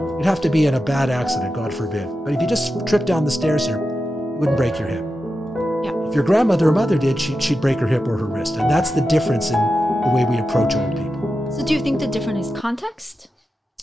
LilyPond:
<<
  \new Staff \with { instrumentName = "Upright piano" } { \time 4/4 \key e \major \tempo 4 = 57 b'4 fis''4 e''4 dis''4 | cis''4 b'4 a'4. r8 | fis''8 e''8 gis''8 fis''8 e''2 | }
  \new Staff \with { instrumentName = "Upright piano" } { \time 4/4 \key e \major \tuplet 3/2 { e,8 gis8 b8 e'8 gis'8 e'8 b,8 gis8 b8 e'8 gis'8 e'8 } | \tuplet 3/2 { e,8 e8 a8 e'8 a8 e'8 cis8 e8 a8 e'8 a8 e'8 } | \tuplet 3/2 { e,8 e8 gis8 e'8 gis8 e'8 cis,8 e8 gis8 e'8 gis8 e'8 } | }
>>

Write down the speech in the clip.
You'd have to be in a bad accident, God forbid. But if you just trip down the stairs here, you wouldn't break your hip. Yeah. If your grandmother or mother did, she, she'd break her hip or her wrist. And that's the difference in the way we approach old people. So, do you think the difference is context?